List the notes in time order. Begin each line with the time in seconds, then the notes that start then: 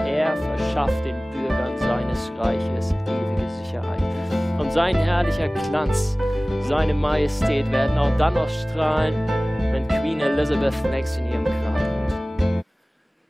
Already playing: D2 D3 F3 A3 D4 E4 A4 E5
0.25 D5
0.41 C2 D4 E4 A4
0.45 A3
0.57 D3 F3 A3 D4 E4 A4
0.72 A3 D4 E4 A4
0.87 D2 A3 D4 E4 C5
0.92 A4
1.35 A3 D4 E4 A4
1.50 D2 A3 D4 E4 A4 D5
1.66 A3 D4 E4 A4
1.81 C2 D3 F3 A3 D4 E4 A4 D5
2.12 E2 A3 D4 E4 A4
2.43 F2 F3 A3 C4 E4 A4
2.90 G2 C4 E4 A4
3.06 F3 A3 C4 E4 A4
3.37 F2 A3 C4 E4 A4
3.83 C4 E4 A4
3.98 F2 A3 C4 E4 A4
4.14 C4 E4 A4
4.30 F3 A3 C4 E4 A4
4.61 F1 A3 C4 E4 A4
4.92 G1 G3 D4 G4 B4 E5
5.24 D5
5.40 F1 D4 G4 B4
5.55 G3 D4 G4 B4
5.86 G1 G3 D4 G4 A4
5.90 B4
6.19 B4
6.33 D4 G4 B4
6.48 G1 G3 D4 G4 B4
6.64 D4 G4 B4
6.78 F1 G3 D4 G4 B4
7.10 G1 G3 D4 G4 B4
7.41 A1 A2 E3 A3 C4 E4 A4 E5
7.73 D5
7.88 B1 A3 C4 E4 A4
8.03 A2 E3 A3 C4 E4 A4
8.19 A3 C4 E4 A4
8.34 A1 A3 C4 E4 A4 C5
8.81 A3 C4 E4 A4
8.96 A1 A3 C4 E4 A4
9.12 A3 C4 E4 A4
9.27 A2 E3 A3 C4 E4 A4
9.59 C2 A3 C4 E4 A4
9.89 D2 D3 F3 A3 D4 E4 A4 E5
10.21 D5
10.37 C2 A3 D4 E4 A4
10.52 D3 F3 A3 D4 E4 A4
10.69 A3 D4 E4 A4
10.84 D2 A3 D4 E4 A4 C5
11.31 A3 D4 E4 A4
11.46 D2 A3 D4 E4 A4 C5
11.62 A3 D4 E4 A4
11.75 C2 D3 F3 A3 D5
11.79 D4 E4 A4
12.08 E2 A3 D4 E4 A4
12.39 F2 F3 A3 C4 E4 A4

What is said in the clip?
Er verschafft den Bürgern seines Reiches ewige Sicherheit. Und sein herrlicher Glanz, seine Majestät werden auch dann noch strahlen, wenn Queen Elizabeth längst in ihrem Grab ruht.